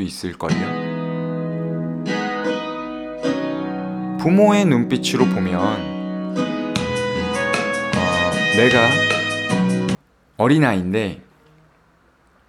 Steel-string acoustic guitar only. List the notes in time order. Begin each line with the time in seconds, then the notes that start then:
0.49 E3 G#3 B3 D#4 B4
2.06 G#3 B3 D#4 B4
2.44 B3 D#4 B4
3.23 B2 D#3 F#3 C#4 D#4 B4
5.19 F#3 C#4 D#4 B4
5.59 F#3 C#4 D#4 B4
6.36 E3 G#3 B3 D#4 B4
6.75 G#3 B3 D#4 B4
7.14 G#3 B3 D#4 B4
7.92 G#3 B3 D#4 B4
8.32 E3 G#3 B3 D#4 B4
8.91 B3 D#4 B4
9.49 B2 D#3 F#3 C#4 D#4 B4
9.88 F#3 C#4 D#4 B4